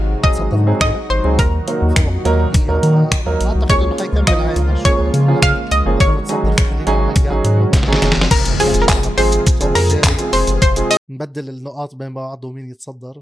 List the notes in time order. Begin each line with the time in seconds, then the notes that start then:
Already playing: G#1 C3 F#3 G#3 D#4 F#4 F5
0.23 F#3 C4 D#4 G#4 D#5, kick
0.38 G#1
0.52 G#2
0.66 F#3 C4 D#4 G#4
0.81 G#2 D#5, finger snap, kick
1.10 G#1 C5
1.24 C#2 F#3 C4 D#4 G#4
1.39 D#2 A#2 D#3 A#4, kick, closed hi-hat
1.67 F#3 A#3 D#4 A#4, closed hi-hat
1.82 D#2
1.96 F2, finger snap, kick, closed hi-hat
2.25 D#2 F#3 A#3 D#4 A#4, closed hi-hat
2.54 kick, closed hi-hat
2.68 D#2 F#3 A#3 D#4 A#4
2.83 D#3, closed hi-hat
3.12 finger snap, kick, closed hi-hat
3.26 D#2 F#3 A#3 D#4 A#4
3.41 A#1, closed hi-hat
3.55 C2
3.69 C#2 C#3 F3 G#3 A#3 C#4 F4 G#4 C#5, kick, closed hi-hat
3.98 closed hi-hat
4.13 C#2
4.27 A#1 F3 A#3 C#4 F4 D#5, finger snap, kick, closed hi-hat
4.56 C#2, closed hi-hat
4.85 F3 A#3 C#4 G#4 C#5, kick, closed hi-hat
4.99 C#2
5.14 C#3, closed hi-hat
5.28 F3 A#3 C#4 G#4
5.42 C#3 F5, finger snap, kick, closed hi-hat
5.71 C#2 D#5, closed hi-hat
5.86 F#1 F3 A#3 C#4 G#4
6.00 G#1 D#3 F#3 C#4 F#4 C#5, kick, closed hi-hat
6.29 F#3 C#4 D#4 G#4, closed hi-hat
6.44 G#1
6.58 A#1, finger snap, kick, closed hi-hat
6.87 G#1 F#3 C#4 D#4 G#4, closed hi-hat
7.16 kick, closed hi-hat
7.30 G#1 F#3 C#4 D#4 G#4
7.44 G#2, closed hi-hat
7.73 kick, snare, closed hi-hat
7.83 snare
7.88 G#1 F#3 C#4 D#4 G#4
7.93 snare
8.02 F1, snare, closed hi-hat
8.12 snare
8.17 F#1
8.21 snare
8.31 F1 C3 F3 G#3 F4 G#4 A#4, kick, closed hi-hat, crash, impact, shaker
8.45 closed hi-hat, shaker
8.60 F3 G#3 C4 G#4, open hi-hat, shaker
8.74 F1, closed hi-hat, shaker
8.82 A#4
8.89 F1 G#4, kick, clap, closed hi-hat, tambourine, shaker
9.03 closed hi-hat, shaker
9.17 G#1 F3 G#3 C4 G#4 C5, open hi-hat, shaker
9.32 closed hi-hat, shaker
9.47 kick, closed hi-hat, shaker
9.61 F1 F3 G#3 C4 G#4, closed hi-hat, shaker
9.75 F2 A#4, open hi-hat, shaker
9.90 closed hi-hat, shaker
10.04 F2, kick, clap, closed hi-hat, tambourine, shaker
10.18 F3 G#3 C4 G#4, closed hi-hat, shaker
10.33 F1 C5, open hi-hat, shaker
10.47 F#1, closed hi-hat, shaker
10.62 F1 C5, kick, closed hi-hat, shaker
10.76 F3 G#3 C4 G#4, closed hi-hat, shaker
10.91 D#5, open hi-hat, shaker